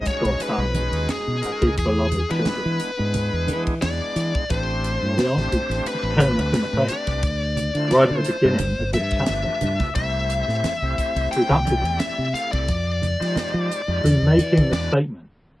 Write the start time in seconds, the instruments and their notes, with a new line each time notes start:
Already playing: tonewheel organ G#3 C#4 D#4 F#4 G#4
0.05 lead electric guitar C#5, muted fingered electric bass stroke, kick, hi-hat pedal, ride
0.24 fingered electric bass B1, ride
0.39 lead electric guitar B4, hi-hat pedal, ride, muted conga
0.58 fingered electric bass B1
0.74 tonewheel organ G#3 C#4 D#4 F#4 G#4, hi-hat pedal, ride, muted conga, high conga
0.92 fingered electric bass D#2, ride
1.09 lead electric guitar G#4, snare, hi-hat pedal, ride, high conga
1.27 fingered electric bass B2
1.42 tonewheel organ G#3 C#4 D#4 F#4 A#4, muted fingered electric bass stroke, hi-hat pedal, ride
1.62 fingered electric bass C#2, kick, ride
1.77 fingered electric bass E2, lead electric guitar G#4, kick, hi-hat pedal, ride, muted conga
2.12 hi-hat pedal, ride, low conga
2.29 fingered electric bass E3, tonewheel organ G#3 B3 D4 E4 B4, lead electric guitar B4, ride
2.45 snare, hi-hat pedal, ride, muted conga, high conga
2.65 fingered electric bass E3
2.80 hi-hat pedal, ride
2.97 fingered electric bass G#2, tonewheel organ G#3 B3 D4 E4 G#4
3.14 hi-hat pedal, ride, muted conga, low conga
3.33 fingered electric bass E2
3.47 fingered electric bass E3, hi-hat pedal, ride, muted conga, high conga
3.67 kick, ride
3.81 fingered electric bass E2, tonewheel organ G#3 B3 D4 E4 G#4, lead electric guitar D5, snare, hi-hat pedal, ride, high conga
4.16 fingered electric bass E3, snare, hi-hat pedal, ride
4.35 kick
4.49 fingered electric bass A1, tonewheel organ A3 C4 D4 G4 C5, lead electric guitar C5, kick, hi-hat pedal, ride, muted conga
4.84 hi-hat pedal, ride
5.02 fingered electric bass G2
5.18 muted fingered electric bass stroke, snare, hi-hat pedal, ride, muted conga, high conga
5.37 fingered electric bass A1, tonewheel organ A3 C4 D4 G4 C5, snare
5.52 muted fingered electric bass stroke, kick, hi-hat pedal, ride
5.69 fingered electric bass A1, snare, ride
5.85 lead electric guitar B4, muted fingered electric bass stroke, hi-hat pedal, ride, muted conga
6.03 fingered electric bass A1
6.20 tonewheel organ A3 C4 D4 G4 B4, hi-hat pedal, ride, muted conga, high conga
6.38 fingered electric bass D2, ride
6.53 snare, hi-hat pedal, ride, high conga
6.73 fingered electric bass A2
6.88 tonewheel organ A3 C4 D4 G4 B4, lead electric guitar D5, muted fingered electric bass stroke, hi-hat pedal, ride
7.07 fingered electric bass C2, kick, snare, ride
7.21 fingered electric bass D2, kick, hi-hat pedal, ride, muted conga
7.57 hi-hat pedal, ride, low conga
7.74 fingered electric bass D3, tonewheel organ A3 D4 E4 F4 C5, ride
7.91 snare, hi-hat pedal, ride, muted conga, high conga
8.10 fingered electric bass D3
8.20 lead electric guitar C5
8.24 hi-hat pedal, ride
8.44 fingered electric bass G2, tonewheel organ A3 D4 E4 F4 B4
8.59 fingered electric bass G1, hi-hat pedal, ride, muted conga, low conga
8.79 fingered electric bass G1
8.93 fingered electric bass G2, lead electric guitar E5, hi-hat pedal, ride, muted conga, high conga
9.11 kick, ride
9.26 fingered electric bass G1, tonewheel organ A3 D4 F4 G4 B4, snare, hi-hat pedal, ride, high conga
9.46 high conga
9.61 fingered electric bass G2, hi-hat pedal, ride, low conga
9.80 muted fingered electric bass stroke, kick, snare, low conga
9.94 fingered electric bass C2, tonewheel organ A3 C4 E4 G4 C5, lead electric guitar E5, kick, hi-hat pedal, ride, muted conga
10.30 hi-hat pedal, ride
10.48 fingered electric bass A2, snare
10.63 muted fingered electric bass stroke, snare, hi-hat pedal, ride, muted conga, high conga
10.82 fingered electric bass C2, tonewheel organ A3 C4 E4 G4 C5
10.98 muted fingered electric bass stroke, kick, hi-hat pedal, ride
11.16 fingered electric bass C2, ride
11.31 lead electric guitar G5, hi-hat pedal, ride, muted conga
11.50 fingered electric bass C2
11.65 tonewheel organ A3 C4 E4 G4 D5, hi-hat pedal, ride, muted conga, high conga
11.82 fingered electric bass E2, ride
11.99 lead electric guitar E5, snare, hi-hat pedal, ride, high conga
12.18 fingered electric bass C3
12.33 tonewheel organ A3 C4 E4 G4 A4, lead electric guitar F5, muted fingered electric bass stroke, snare, hi-hat pedal, ride
12.52 fingered electric bass C2, lead electric guitar D5, kick, ride
12.68 fingered electric bass F2, kick, hi-hat pedal, ride, muted conga
13.02 hi-hat pedal, ride, low conga
13.20 fingered electric bass F3, tonewheel organ G#3 D#4 F4 G4 C5, snare, ride
13.36 snare, hi-hat pedal, ride, muted conga, high conga
13.54 fingered electric bass F3
13.71 hi-hat pedal, ride
13.87 fingered electric bass F2, tonewheel organ G#3 D#4 F4 G4 D5
14.04 fingered electric bass E2, hi-hat pedal, ride, muted conga, low conga
14.21 fingered electric bass E2
14.37 fingered electric bass E3, hi-hat pedal, ride, muted conga, high conga
14.58 kick, ride
14.71 fingered electric bass E2, tonewheel organ G#3 D4 E4 F#4 B4, lead electric guitar D5, snare, hi-hat pedal, ride, high conga